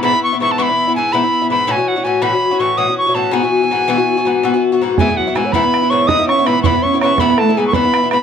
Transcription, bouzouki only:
X:1
M:9/8
L:1/16
Q:3/8=109
K:E
V:1 name="Bouzouki"
[G,,E,B,E] [E,B,E]2 [E,B,E] [G,,E,B,E]2 [G,,E,B,E] [E,B,E]2 [E,B,E] [G,,E,B,E]2 [G,,E,B,E] [E,B,E]2 [E,B,E] [G,,E,B,E]2 | [A,,E,CF] [E,CF]2 [E,CF] [A,,E,CF]2 [A,,E,CF] [E,CF]2 [E,CF] [A,,E,CF]2 [A,,E,CF] [E,CF]2 [E,CF] [A,,E,CF]2 | [G,,E,B,F] [E,B,F]2 [E,B,F] [G,,E,B,F]2 [G,,E,B,F] [E,B,F]2 [E,B,F] [G,,E,B,F]2 [G,,E,B,F] [E,B,F]2 [E,B,F] [G,,E,B,F]2 | [G,,E,B,E] [E,B,E]2 [E,B,E] [G,,E,B,E]2 [G,,E,B,E] [E,B,E]2 [E,B,E] [G,,E,B,E]2 [G,,E,B,E] [E,B,E]2 [E,B,E] [G,,E,B,E]2 |
[G,,E,B,E] [E,B,E]2 [E,B,E] [G,,E,B,E]2 [G,,E,B,E] [E,B,E]2 [E,B,E] [G,,E,B,E]2 [G,,E,B,E] [E,B,E]2 [E,B,E] [G,,E,B,E]2 |]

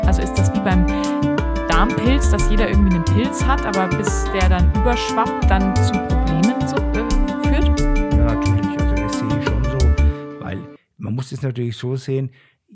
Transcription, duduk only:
X:1
M:4/4
L:1/8
Q:1/4=89
K:Dm
V:1 name="Duduk"
C2 D2 E2 F2 | E2 F2 G z A2 | =B,2 C2 D4- | D6 z2 |]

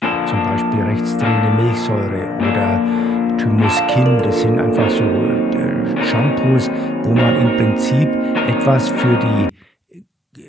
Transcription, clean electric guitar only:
X:1
M:4/4
L:1/8
Q:"Swing 16ths" 1/4=101
K:Bb
V:1 name="Clean electric guitar"
[B,,D,F,B,DA] [F,B,DA]3 [B,,D,F,B,DA]4 | [B,,D,F,B,DA]4 [B,,D,F,B,DA]4 | [E,_G,CEB]4 [E,G,CEB]4 | [E,_G,CEB] [CEB]3 [E,G,CEB]2 [G,CEB]2 |]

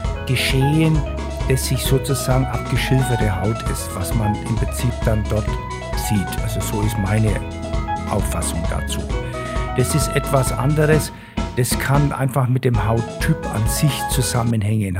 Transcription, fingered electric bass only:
X:1
M:4/4
L:1/16
Q:1/4=132
K:E
V:1 name="Fingered electric bass" clef=bass
E,,,4- E,,, E,,, B,,,2 C,,4 C,,4 | B,,,4- B,,, B,,, B,,,2 A,,,4 B,,,4 | E,,,4- E,,, E,,, B,,,2 C,,4 C,,4 | B,,,4- B,,, B,,, B,,,2 A,,,4 A,,,4 |
E,,,4- E,,, E,,, E,,,2 C,,4 C,,4 | B,,,4- B,,, B,,, E,,2 A,,,4 A,,,4 | E,, z3 E,, z2 E,, z C,, z6 | E,,2 E,4 B,,,6 E,,4 |]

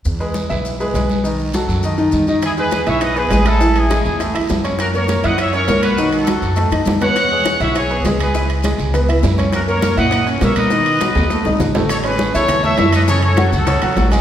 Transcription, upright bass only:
X:1
M:4/4
L:1/8
Q:1/4=203
K:E
V:1 name="Upright bass" clef=bass
E,,3 B,,,3 B,,,2- | B,,,3 F,,3 E,,2- | E,,3 B,,,3 A,,,2- | A,,,3 E,,2 E,, F,,2- |
F,,3 F,,3 B,,,2- | B,,,3 F,,2 F,, E,,2- | E,,3 B,,,3 C,,2- | C,,3 C,,3 F,,2- |
F,,3 ^A,,3 B,,2- | B,,3 D,,2 B,,, A,,,2- | A,,,3 E,,3 F,,2- | F,,3 C,,2 B,,, A,,,2 |]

